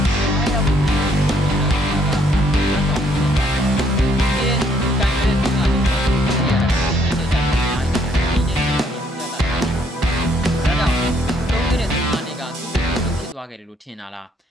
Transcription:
<<
  \new Staff \with { instrumentName = "Analog synth pad" } { \time 4/4 \key e \minor \tempo 4 = 144 <d b g' b'>1~ | <d b g' b'>1 | <e c' g' c''>1~ | <e c' g' c''>1 |
<e b g' b'>1~ | <e b g' b'>1~ | <e b g' b'>1~ | <e b g' b'>1 | }
  \new Staff \with { instrumentName = "Distorted electric guitar" } { \clef bass \time 4/4 \key e \minor <g, d g>8 <g, d>8 <g, d>8 <g, d>8 <g, d g>8 <g, d>8 <g, d>8 <g, d>8 | <g, d g>8 <g, d>8 <g, d>8 <g, d>8 <g, d g>8 <g, d>8 <g, d>8 <g, d>8 | <c g c'>8 <c g>8 <c g>8 <c g>8 <c g c'>8 <c g>8 <c g>8 <c g>8 | <c g c'>8 <c g>8 <c g>8 <c g>8 <c g c'>8 <c g>8 <c g>8 <c g>8 |
e,8 e,8 e,8 d8 b,8 e,8 e,8 e,8 | e,8 d8 r4. e,8 e,8 r8 | e,8 e,8 e,8 d8 b,8 e,8 e,8 e,8 | e,8 d8 r4. e,8 e,8 r8 | }
  \new Staff \with { instrumentName = "Distorted electric guitar" } { \clef bass \time 4/4 \key e \minor <g, d g>8 <g, d>8 <g, d>8 <g, d>8 <g, d g>8 <g, d>8 <g, d>8 <g, d>8 | <g, d g>8 <g, d>8 <g, d>8 <g, d>8 <g, d g>8 <g, d>8 <g, d>8 <g, d>8 | <c g c'>8 <c g>8 <c g>8 <c g>8 <c g c'>8 <c g>8 <c g>8 <c g>8 | <c g c'>8 <c g>8 <c g>8 <c g>8 <c g c'>8 <c g>8 <c g>8 <c g>8 |
e,8 e,8 e,8 d8 b,8 e,8 e,8 e,8 | e,8 d8 r4. e,8 e,8 r8 | e,8 e,8 e,8 d8 b,8 e,8 e,8 e,8 | e,8 d8 r4. e,8 e,8 r8 | }
  \new Staff \with { instrumentName = "Distorted electric guitar" } { \clef bass \time 4/4 \key e \minor <g, d g>2~ <g, d g>8 <g, d g>8 <g, d g>4 | <g, d g>2~ <g, d g>8 <g, d g>8 <g, d g>4 | <c g c'>2~ <c g c'>8 <c g c'>8 <c g c'>4 | <c g c'>2~ <c g c'>8 <c g c'>8 <c g c'>4 |
e,8 e,8 e,8 d8 b,8 e,8 e,8 e,8 | e,8 d8 r4. e,8 e,8 r8 | e,8 e,8 e,8 d8 b,8 e,8 e,8 e,8 | e,8 d8 r4. e,8 e,8 r8 | }
  \new Staff \with { instrumentName = "Fingered electric bass" } { \clef bass \time 4/4 \key e \minor g,,4 g,,8 g,,8 g,,8 g,,8 g,,8 g,,8 | g,,8 g,,8 g,,8 g,,8 g,8 g,,8 g,,8 d,8 | c,4 c,8 c,8 c,8 c,8 c,8 c,8 | c,8 c,8 c,8 c,8 c8 c,8 c,8 c,8 |
e,,8 e,,8 e,,8 d,8 b,,8 e,,8 r8 e,,8 | e,,8 d,8 r4. e,,8 e,,8 r8 | e,,8 e,,8 e,,8 d,8 b,,8 e,,8 e,,8 e,,8 | e,,8 d,8 r4. e,,8 e,,8 r8 | }
  \new DrumStaff \with { instrumentName = "Drums" } \drummode { \time 4/4 <cymc bd>4 <hho sn>8 bd8 <hho bd>4 <hho sn>4 | <hho bd>4 <hho sn>8 bd8 <hho bd>4 <hho sn>4 | <hho bd>4 <hho sn>8 bd8 <hho bd>4 <hho sn>4 | <hho bd>8 bd8 <hho sn>8 bd8 <hho bd>8 bd8 sn16 tommh16 toml16 tomfh16 |
<cymc bd>4 <hho sn>8 bd8 <hho bd>4 <hho sn>8 bd8 | <hho bd>4 <hho sn>4 hho8 bd8 <hho sn>4 | <hho bd>4 <hho sn>8 bd8 <hho bd>4 <hho sn>8 bd8 | <hho bd>4 <hho sn>4 hho8 bd8 <hho sn>4 | }
>>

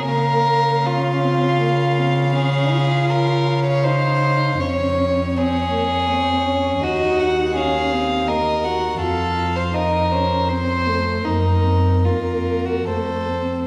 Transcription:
<<
  \new Staff \with { instrumentName = "Violin" } { \time 3/4 \key bes \minor \tempo 4 = 80 f''2.~ | f''2. | des''2. | ees''8 ges''8 f''4 ees''8 ges''8 |
f''4 ees''8 c''4. | bes'2 c''4 | }
  \new Staff \with { instrumentName = "Violin" } { \time 3/4 \key bes \minor bes'4 f'2 | aes'4 bes'8. des''16 c''4 | des''4 aes'2 | ges'4 aes'4 bes'4 |
a'8. c''16 bes'4 c''4 | ees'4 f'8. ges'16 a'4 | }
  \new Staff \with { instrumentName = "Viola" } { \time 3/4 \key bes \minor bes4 des'8 c'8 bes8 c'8 | des'8 f'4. ees'4 | des'4 c'8 bes8 c'8 des'8 | ees'4 des'8 c'8 bes8 ges'8 |
f'4 ees'8 des'8 c'8 a8 | bes8 c'8 bes4 a8 c'8 | }
  \new Staff \with { instrumentName = "Cello" } { \clef bass \time 3/4 \key bes \minor des2.~ | des2. | f,2. | ees,2. |
f,2. | ges,4 f,4 f,4 | }
>>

